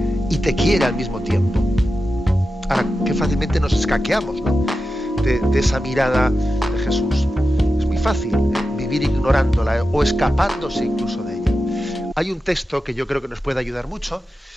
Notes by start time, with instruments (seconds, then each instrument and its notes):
Already playing: fm bass F#1, ambient pad F#3 A#4 F5 G#5, fm electric piano G#3 A#3 C#4 F4
0.34 closed hi-hat
0.58 fm bass F#1, fm electric piano G#3 A#3 C#4 F4
0.82 clap, closed hi-hat
1.30 fm bass F#2, closed hi-hat
1.54 fm bass F#1, fm electric piano G#3 A#3 C#4 F4, kick, closed hi-hat
1.78 kick, closed hi-hat
2.04 fm bass A#1
2.27 fm bass F#2, kick, closed hi-hat
2.75 fm electric piano G#3 A#3 C#4 F4, clap, closed hi-hat
3.00 fm electric piano G#3 A#3 C#4 F4
3.24 fm bass F#1, closed hi-hat
3.49 fm bass C#2
3.71 fm electric piano G#3 B3 D#4 F4, ambient pad D#4 C#5 B5, kick, closed hi-hat
4.21 closed hi-hat
4.44 fm bass C#2, fm electric piano G#3 B3 D#4 F4
4.69 clap, closed hi-hat
5.17 fm bass G#1, closed hi-hat
5.41 fm bass C#2, fm electric piano G#3 B3 D#4 F4
5.66 kick, closed hi-hat
6.13 fm bass G#1, fm electric piano G#3 B3 D#4 F4, closed hi-hat
6.63 clap, closed hi-hat
6.87 fm electric piano G#3 B3 D#4 F4
7.11 fm bass C#2, closed hi-hat
7.36 fm bass C#2
7.58 fm electric piano G#3 B3 D#4 F4, ambient pad A#5, kick, closed hi-hat
8.08 closed hi-hat
8.32 fm bass C#2, fm electric piano G#3 B3 D#4 F4
8.56 clap, closed hi-hat
9.04 fm bass G#1, closed hi-hat
9.29 fm bass C#2, fm electric piano G#3 B3 D#4 F4, kick
9.53 kick, closed hi-hat
9.78 fm bass F2
10.01 fm electric piano G#3 B3 D#4 F4, kick, closed hi-hat
10.26 fm bass C#2
10.50 clap, closed hi-hat
10.75 fm electric piano G#3 A#3 C#4 F4
10.98 ambient pad F#3 A#4 F5 G#5, closed hi-hat
11.46 fm electric piano G#3 A#3 C#4 F4, kick, closed hi-hat
11.95 closed hi-hat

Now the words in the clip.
y te quiere al mismo tiempo. Ahora, qué fácilmente nos escaqueamos ¿no? de esa mirada de Jesús. Es muy fácil ¿eh? vivir ignorándola ¿eh? o escapándose incluso de ella. Hay un texto que yo creo que nos puede ayudar mucho,